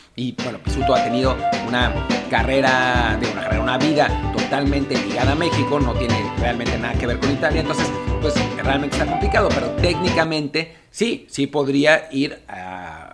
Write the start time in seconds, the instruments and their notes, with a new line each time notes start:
0.38 snare
0.66 steel-string acoustic guitar G2 D3 G3 B3 D4 G4, kick, closed hi-hat
0.79 steel-string acoustic guitar G3 B3 D4 G4, clean electric guitar F5, kick, closed hi-hat
0.95 steel-string acoustic guitar G3 B3 D4 G4, snare, closed hi-hat
1.09 steel-string acoustic guitar G3 B3 D4 G4, clean electric guitar D5, closed hi-hat
1.24 steel-string acoustic guitar G2 D3 G3 B3 D4 G4, clean electric guitar A#4, kick, closed hi-hat
1.37 steel-string acoustic guitar G3 B3 D4 G4, clean electric guitar F5, closed hi-hat
1.52 steel-string acoustic guitar G3 B3 D4 G4, clean electric guitar A#4, snare, closed hi-hat
1.66 steel-string acoustic guitar G3 B3 D4 G4, clean electric guitar G4, snare, closed hi-hat
1.81 steel-string acoustic guitar C3 G3 C4 E4 G4, clean electric guitar D4, kick, closed hi-hat
1.95 steel-string acoustic guitar C4 E4 G4, clean electric guitar A#4, kick, closed hi-hat
2.09 steel-string acoustic guitar G3 C4 E4 G4, clean electric guitar D4, snare, closed hi-hat
2.23 steel-string acoustic guitar C4 E4 G4, closed hi-hat
2.38 steel-string acoustic guitar C3 G3 C4 E4 G4, kick, closed hi-hat
2.52 steel-string acoustic guitar C4 E4 G4, clean electric guitar D4, closed hi-hat
2.66 steel-string acoustic guitar G3 C4 E4 G4, clean electric guitar E4, snare, closed hi-hat
2.80 steel-string acoustic guitar C4 E4 G4, snare, closed hi-hat
2.95 steel-string acoustic guitar G2 D3 G3 B3 D4 G4, kick, closed hi-hat
3.09 steel-string acoustic guitar G3 B3 D4 G4, kick, closed hi-hat
3.23 steel-string acoustic guitar G3 B3 D4 G4, snare, closed hi-hat
3.37 steel-string acoustic guitar G3 B3 D4 G4, clean electric guitar E5, closed hi-hat
3.51 steel-string acoustic guitar G2 D3 G3 B3 D4 G4, kick, closed hi-hat
3.65 steel-string acoustic guitar G3 B3 D4 G4, closed hi-hat
3.80 steel-string acoustic guitar G3 B3 D4 G4, clean electric guitar D5, snare, closed hi-hat
3.94 steel-string acoustic guitar G3 B3 D4 G4, clean electric guitar B4, snare, closed hi-hat
4.08 steel-string acoustic guitar G2 D3 G3 B3 D4 G4, clean electric guitar A4, kick, closed hi-hat
4.23 steel-string acoustic guitar G3 B3 D4 G4, clean electric guitar G4, kick, closed hi-hat
4.37 steel-string acoustic guitar G3 B3 D4 G4, snare, closed hi-hat
4.51 steel-string acoustic guitar G3 B3 D4 G4, closed hi-hat
4.66 steel-string acoustic guitar G2 D3 G3 B3 D4 G4, kick, closed hi-hat
4.80 steel-string acoustic guitar G3 B3 D4 G4, closed hi-hat
4.93 steel-string acoustic guitar G3 B3 D4 G4, snare, closed hi-hat
5.09 steel-string acoustic guitar G3 B3 D4 G4, snare
5.19 steel-string acoustic guitar G2, snare
5.23 upright bass G2, steel-string acoustic guitar D3 G3 B3 D4 G4, kick, crash
5.37 steel-string acoustic guitar G3 B3 D4 G4, clean electric guitar B4, muted upright bass stroke, closed hi-hat
5.52 steel-string acoustic guitar G2 D3 G3 B3 D4 G4, upright bass A2, snare, closed hi-hat
5.66 steel-string acoustic guitar G3 B3 D4 G4, closed hi-hat
5.80 upright bass B2, steel-string acoustic guitar G3 B3 D4 G4, kick, closed hi-hat
5.94 steel-string acoustic guitar G3 B3 D4 G4, clean electric guitar D5, kick, closed hi-hat
6.09 steel-string acoustic guitar G2 D3 G3 B3 D4 G4, upright bass G2, clean electric guitar B4, snare, closed hi-hat
6.23 steel-string acoustic guitar G3 B3 D4 G4, clean electric guitar A4, muted upright bass stroke, snare, closed hi-hat
6.37 upright bass E2, steel-string acoustic guitar C3 G3 C4 E4 G4, clean electric guitar G4, kick, closed hi-hat
6.51 steel-string acoustic guitar C4 E4 G4, closed hi-hat
6.65 upright bass D2, steel-string acoustic guitar C3 G3 C4 E4 G4, snare, closed hi-hat
6.80 steel-string acoustic guitar C4 E4 G4, muted upright bass stroke, closed hi-hat
6.94 upright bass C2, steel-string acoustic guitar G3 C4 E4 G4, kick, closed hi-hat
7.08 steel-string acoustic guitar C4 E4 G4, muted upright bass stroke, kick, closed hi-hat
7.22 upright bass A1, steel-string acoustic guitar C3 G3 C4 E4 G4, snare, closed hi-hat
7.36 steel-string acoustic guitar C4 E4 G4, muted upright bass stroke, closed hi-hat
7.50 upright bass G1, steel-string acoustic guitar G2 D3 G3 B3 D4 G4, kick, closed hi-hat
7.64 steel-string acoustic guitar G3 B3 D4 G4, clean electric guitar B4, closed hi-hat
7.78 upright bass F1, steel-string acoustic guitar G2 D3 G3 B3 D4 G4, snare, closed hi-hat
7.92 steel-string acoustic guitar G3 B3 D4 G4, muted upright bass stroke, closed hi-hat
8.07 upright bass G1, steel-string acoustic guitar G3 B3 D4 G4, kick, closed hi-hat
8.21 steel-string acoustic guitar G3 B3 D4 G4, clean electric guitar D5, muted upright bass stroke, kick, closed hi-hat
8.36 upright bass A1, steel-string acoustic guitar G2 D3 G3 B3 D4 G4, clean electric guitar B4, snare, closed hi-hat
8.50 steel-string acoustic guitar G3 B3 D4 G4, clean electric guitar A4, snare, closed hi-hat
8.64 upright bass B1, steel-string acoustic guitar G2 D3 G3 B3 D4 G4, clean electric guitar G4, kick, closed hi-hat
8.78 steel-string acoustic guitar B3 D4 G4, muted upright bass stroke, closed hi-hat
8.82 steel-string acoustic guitar G3
8.92 upright bass C2, steel-string acoustic guitar G2 D3 G3 B3 D4 G4, snare, closed hi-hat
9.06 steel-string acoustic guitar B3 D4 G4, clean electric guitar G5, muted upright bass stroke, closed hi-hat
9.11 steel-string acoustic guitar G3
9.21 upright bass D2, steel-string acoustic guitar G3 B3 D4, kick, closed hi-hat
9.25 steel-string acoustic guitar G4
9.35 steel-string acoustic guitar G3 B3 D4 G4, clean electric guitar D5, kick, closed hi-hat
9.49 upright bass E2, steel-string acoustic guitar G2 D3 G3 B3 D4 G4, clean electric guitar E5, snare, closed hi-hat
9.64 steel-string acoustic guitar B3 D4 G4, clean electric guitar D5, closed hi-hat
9.68 steel-string acoustic guitar G3
9.78 upright bass G2, steel-string acoustic guitar C3 G3 C4 E4 G4, clean electric guitar C5, kick, closed hi-hat
9.92 steel-string acoustic guitar C4 E4 G4, clean electric guitar A4, muted upright bass stroke, closed hi-hat
10.06 upright bass F2, steel-string acoustic guitar C3 G3 C4 E4 G4, clean electric guitar B4, snare, closed hi-hat
10.19 steel-string acoustic guitar E4 G4, clean electric guitar A4, closed hi-hat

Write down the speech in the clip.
y bueno, Pisuto ha tenido una carrera, digo, una carrera, una vida totalmente ligada a México, no tiene realmente nada que ver con Italia, entonces, pues realmente está complicado, pero técnicamente sí, sí podría ir a